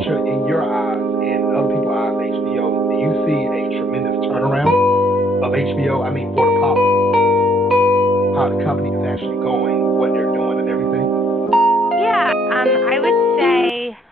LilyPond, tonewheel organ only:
\new Staff \with { instrumentName = "Tonewheel organ" } { \time 12/8 \key g \phrygian \tempo 4. = 53 <aes c' ees' g'>1. | <g, g b d' f'>1. | <g c' ees' g'>2. <aes c' f' aes'>2. | }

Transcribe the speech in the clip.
tr- in your eyes and other people's eyes HBO? Do you see a tremendous turnaround of HBO? I mean, for the positive, how the company is actually going, what they're doing, and everything. Yeah, um, I would say,